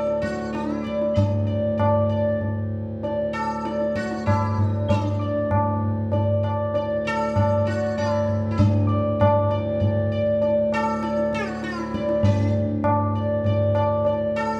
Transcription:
Already playing: D2 A2 A4 D5
0.07 tabla te
0.22 F#4, tabla ke
0.39 tabla te
0.53 D4, tabla te
0.71 E4, tabla te
0.84 D5, tabla ke
1.01 tabla te
1.16 D2 A2 D4, tabla tin, tabla ge
1.47 D5
1.78 D5, tabla na, tabla ge
2.09 D5
2.41 tabla tin, tabla ge
3.03 D5, tabla tin
3.33 A4, tabla na
3.65 D5, tabla te
3.80 tabla te
3.95 F#4, tabla ke
4.11 tabla te
4.26 E4, tabla na, tabla ge
4.58 tabla ge
4.67 D4
4.89 D4, tabla tin, tabla ge
5.21 D5
5.51 tabla na, tabla ge
5.82 tabla ge
6.12 D5, tabla tin, tabla ge
6.43 D5, tabla na
6.74 D5, tabla tin
7.05 A4 D5
7.36 D5, tabla na, tabla ge
7.66 F#4 D5, tabla te
7.97 E4 D5, tabla na, tabla ge
8.29 tabla ge
8.51 E4
8.58 D2 A2 D4, tabla tin, tabla ge
8.89 D5
9.20 D5, tabla na, tabla ge
9.51 D5, tabla te
9.80 D5, tabla tin, tabla ge
10.12 D5
10.42 D5, tabla tin
10.72 A4, tabla na
11.03 D5, tabla te
11.18 tabla te
11.33 F#4, tabla ke
11.48 tabla te
11.63 F4, tabla te
11.79 E4, tabla te
11.94 D5, tabla ke
12.09 tabla te
12.23 C#4, tabla tin, tabla ge
12.47 D4
12.84 tabla na, tabla ge
13.15 D5
13.44 D5, tabla tin, tabla ge
13.75 D5, tabla na
14.05 D5, tabla tin
14.36 A4, tabla na

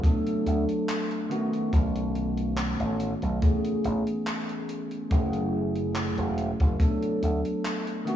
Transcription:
0.03 F#3 A3 B3 D4 A4, kick, closed hi-hat
0.27 closed hi-hat
0.46 D2, closed hi-hat
0.69 closed hi-hat
0.89 clap, closed hi-hat
1.11 closed hi-hat
1.29 D#3 A3 B3 C#4 F#4, closed hi-hat
1.53 closed hi-hat
1.73 B1, kick, closed hi-hat
1.96 closed hi-hat
2.15 closed hi-hat
2.37 closed hi-hat
2.57 clap, closed hi-hat
2.80 A1, closed hi-hat
3.00 closed hi-hat
3.22 B1, closed hi-hat
3.41 E3 A3 B3 C#4 G#4, kick, closed hi-hat
3.65 closed hi-hat
3.84 A1, closed hi-hat
4.07 closed hi-hat
4.27 clap, closed hi-hat
4.49 closed hi-hat
4.69 closed hi-hat
4.91 closed hi-hat
5.10 F#1 F#3 A3 C#4 E4 G#4, kick, closed hi-hat
5.33 closed hi-hat
5.76 closed hi-hat
5.95 clap, closed hi-hat
6.18 E1, closed hi-hat
6.38 closed hi-hat
6.60 F#1, kick, closed hi-hat
6.79 F#3 A3 B3 D4 A4, kick, closed hi-hat
7.03 closed hi-hat
7.23 D2, closed hi-hat
7.45 closed hi-hat
7.65 clap, closed hi-hat
7.87 closed hi-hat
8.05 D#3 A3 B3 C#4 F#4, closed hi-hat

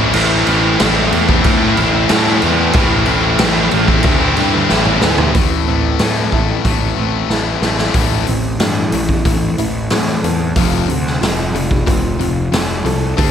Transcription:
Already playing: A1 A2 E3 A3
0.00 A3 C4 E4
0.14 A1 A2 E3 A3 C4 E4, crash
0.46 A1 E3 A3 C4 E4, crash
0.64 A3 C4 E4
0.79 A1 A2 E3 A3 C4 E4, snare, crash
1.12 E2, muted distorted electric guitar stroke, crash
1.27 A3 C4 E4, muted distorted electric guitar stroke, kick
1.44 A2, kick, crash
1.60 A3 C4 E4
1.76 A1 E3 A3 C4 E4, crash
1.92 A3 C4 E4, muted distorted electric guitar stroke
2.08 A2 E3 A3 C4 E4, snare, crash
2.25 A3 C4 E4, snare
2.41 E2 E3 A3 C4 E4, crash
2.58 A3 C4 E4
2.73 A1 A2 E3 A3 C4 E4, kick, crash
3.06 A1 E3 A3 C4 E4, crash
3.23 A3 C4 E4
3.39 A1 A2 E3 A3 C4 E4, snare, crash
3.71 A1 E3 A3, muted distorted electric guitar stroke, crash
3.76 A2
3.87 A3 C4 E4, muted distorted electric guitar stroke, kick
4.03 D2, kick, crash
4.20 A3 C4 E4
4.36 G2 E3 A3 C4 E4, crash
4.52 A3 C4 E4, muted distorted electric guitar stroke
4.69 A1 A2 E3 A3 C4 E4, snare
4.85 A3 C4 E4, mid tom
5.01 D2 E3 A3 C4 E4, snare
5.18 A3 C4 E4, floor tom
5.34 A1 A2 E3 A3, kick, open hi-hat
5.67 A1 A2 E3 A3 C4
5.99 A2 E3 A3 A4, snare, open hi-hat
6.32 A1 A2 E3 A3 E4, kick
6.64 A1 A2 E3 A3, kick, open hi-hat
6.96 A1 A2 E3 A3 C4
7.29 A1 A2 E3 A3 E4, snare
7.61 A1 A2 E3 A3 C4, snare
7.78 snare
7.94 A1 A2 E3 A3, kick, open hi-hat
8.27 A1 A2 E3 C4, open hi-hat
8.59 G2 A2 E3 E4, snare, open hi-hat
8.92 A1 A2 E3 A3, open hi-hat
9.09 kick
9.25 A1 A2 E3 C4, kick, open hi-hat
9.58 A1 A2 E3 E4, open hi-hat
9.90 A2 E3 C4, snare, open hi-hat
10.07 snare
10.23 E2 A2 E3 A4, open hi-hat
10.56 F1 F2 C3 F3, kick, open hi-hat
10.88 D2 F2 C3 C4, open hi-hat
11.07 snare
11.21 F1 F2 C3 F4, snare, open hi-hat
11.52 F1 F2 C3 G3, open hi-hat
11.71 kick
11.86 F1 F2 C3 C4, kick, open hi-hat
12.19 F1 F2 C3 F4, open hi-hat
12.52 F1 F2 C3 C4, snare, open hi-hat
12.84 C2 F2 C3 A4, open hi-hat
13.17 D2 D3 A3 D4, kick, open hi-hat

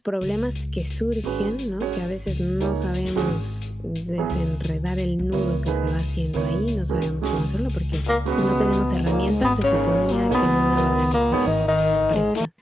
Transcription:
0.21 C#2, open hi-hat
0.55 closed hi-hat
0.78 open hi-hat
0.90 closed hi-hat
1.12 open hi-hat
1.24 G#1 G#3 C#4 F#4 B4, open hi-hat
1.59 closed hi-hat
1.80 G#3 C#4 F#4 C#5, open hi-hat
1.93 open hi-hat
2.26 C#2, open hi-hat
2.60 A#3 D#4 G#4 C#5, closed hi-hat
2.82 open hi-hat
2.94 closed hi-hat
3.05 D#2, snare
3.15 D2 G#3 C#4 F#4 G#4, snare, open hi-hat
3.27 G#1, open hi-hat
3.62 closed hi-hat
3.95 closed hi-hat
4.18 F#3 B3 E4 G#4
4.30 C#2, open hi-hat
4.64 closed hi-hat
4.86 open hi-hat
4.98 closed hi-hat
5.19 C2
5.32 C#2 B3 E4 A#4 C#5, open hi-hat
5.66 A#3 D#4 G#4 B4, closed hi-hat
5.87 open hi-hat
5.99 open hi-hat
6.34 C#2 B3 E4 A#4 C#5, open hi-hat
6.68 closed hi-hat
6.89 G#3 C#4 F#4 A#4
7.02 C2, closed hi-hat
7.22 G#3 C#4 F#4 G#4, snare, open hi-hat
7.36 C#2, open hi-hat
7.69 open hi-hat
7.92 snare
8.04 A#2, closed hi-hat
8.08 A#3
8.25 B2 G#3 C#4 F#4 B4, open hi-hat
8.30 B3
8.38 C#2, open hi-hat
8.73 closed hi-hat
8.94 open hi-hat
9.05 A#2 A#3 D#4 G#4 C#5, closed hi-hat
9.10 A#3
9.28 G#2 G#3, open hi-hat
9.41 G#1 B2 B3, open hi-hat
9.61 C#3 C#4, kick, ride
9.73 A#3 D#4 G#4 C#5
10.08 A#2 A#3, closed hi-hat
10.29 B1 B2 A#3 D#4 G#4 C#5, snare
10.34 B3
10.42 C#2, open hi-hat
10.75 F#3 B3 E4 A#4, closed hi-hat
10.99 open hi-hat
11.11 A#2 A#3, closed hi-hat
11.32 G#2 B2 A#3 B3 D#4 G#4 C#5, open hi-hat
11.45 G#1 D#3 D#4, open hi-hat
11.68 D#3 D#4
11.79 open hi-hat
12.01 kick
12.13 G#2 G#3, closed hi-hat
12.34 A#2 A#3, muted upright bass stroke, snare, ride

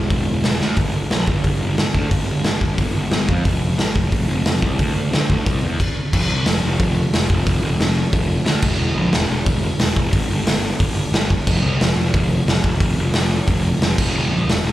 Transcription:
0.10 E1, kick, open hi-hat
0.28 E1
0.44 E1, snare, open hi-hat
0.60 D2, snare
0.76 G1, kick, open hi-hat
1.10 A#1, snare, open hi-hat
1.27 G1, kick
1.44 G1, kick, open hi-hat
1.62 G1
1.77 G1, snare, open hi-hat
1.94 D2, kick
2.11 G1, kick, open hi-hat
2.28 G1
2.44 G1, snare, open hi-hat
2.61 G1, kick
2.78 G1, kick, open hi-hat
2.94 G1
3.10 G1, snare, open hi-hat
3.28 F2, kick
3.45 F1, kick, open hi-hat
3.77 A1, snare, open hi-hat
3.95 F1, kick
4.12 F1, kick, open hi-hat
4.28 F1
4.45 F1, snare, open hi-hat
4.62 C2, kick
4.79 D2, kick, open hi-hat
4.95 D2
5.11 D2, snare, open hi-hat
5.30 D2, kick
5.46 C2, kick, open hi-hat
5.62 E2
5.80 kick, crash
6.13 F1, kick, crash
6.29 C2
6.46 F1, snare, open hi-hat
6.63 F1
6.79 F1, kick, open hi-hat
7.13 F1, snare, open hi-hat
7.29 F1, kick
7.46 F1, kick, open hi-hat
7.62 F1
7.78 F1, snare, open hi-hat
8.13 F1, kick, open hi-hat
8.45 D2, snare, open hi-hat
8.62 E1, kick, crash
8.78 E1
8.95 A#1
9.12 E1, snare, open hi-hat
9.28 E1
9.46 E1, kick, open hi-hat
9.79 E1, snare, open hi-hat
9.96 E1, kick
10.13 G1, kick, open hi-hat
10.31 G1
10.47 G1, snare, open hi-hat
10.80 G1, kick, open hi-hat
11.12 G1, snare, open hi-hat
11.30 kick
11.47 F1, kick, crash
11.62 C2
11.79 F1, snare, open hi-hat
11.96 F1
12.14 F1, kick, open hi-hat
12.47 F1, snare, open hi-hat
12.64 F1, kick
12.80 F1, kick, open hi-hat
12.97 F1
13.14 F1, snare, open hi-hat
13.47 F1, kick, open hi-hat
13.81 F1, snare, open hi-hat
13.98 E1, kick, crash
14.14 E1
14.30 A#1
14.46 E1, snare, open hi-hat
14.63 E1

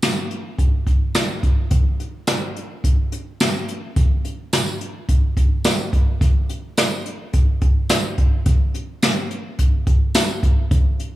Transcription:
0.02 snare, closed hi-hat, tambourine
0.31 closed hi-hat
0.58 kick, closed hi-hat
0.87 kick, closed hi-hat
1.15 snare, closed hi-hat, tambourine
1.43 kick, closed hi-hat
1.71 kick, closed hi-hat
2.00 closed hi-hat
2.27 snare, closed hi-hat, tambourine
2.56 closed hi-hat
2.84 kick, closed hi-hat
3.12 closed hi-hat
3.40 snare, closed hi-hat, tambourine
3.68 closed hi-hat
3.96 kick, closed hi-hat
4.25 closed hi-hat
4.53 snare, closed hi-hat, tambourine
4.81 closed hi-hat
5.09 kick, closed hi-hat
5.37 kick, closed hi-hat
5.64 snare, closed hi-hat, tambourine
5.93 kick, closed hi-hat
6.21 kick, closed hi-hat
6.49 closed hi-hat
6.77 snare, closed hi-hat, tambourine
7.06 closed hi-hat
7.33 kick, closed hi-hat
7.61 kick, closed hi-hat
7.89 snare, closed hi-hat, tambourine
8.18 kick, closed hi-hat
8.46 kick, closed hi-hat
8.74 closed hi-hat
9.02 snare, closed hi-hat, tambourine
9.31 closed hi-hat
9.59 kick, closed hi-hat
9.87 kick, closed hi-hat
10.15 snare, closed hi-hat, tambourine
10.43 kick, closed hi-hat
10.71 kick, closed hi-hat
10.99 closed hi-hat

